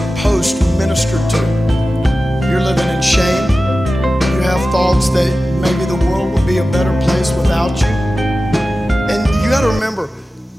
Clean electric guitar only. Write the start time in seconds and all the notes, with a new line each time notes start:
Already playing: A2 C4 E4
0.25 C4
0.61 E3
0.97 C4
1.33 E4
1.70 A4
2.05 C3
2.42 C4
2.79 E4
3.13 C4
3.50 G3
3.85 C4
4.20 E4
4.56 G4
4.92 C3
5.28 C4
5.65 E4
6.01 C4
6.37 G3
6.73 C4
7.09 E4
7.46 G4
7.81 G#2
8.17 C4
8.53 D#4
8.90 C4
9.27 G#3
9.62 C4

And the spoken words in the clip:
post ministered to. You're living in shame. You have thoughts that maybe the world would be a better place without you. And you got to remember,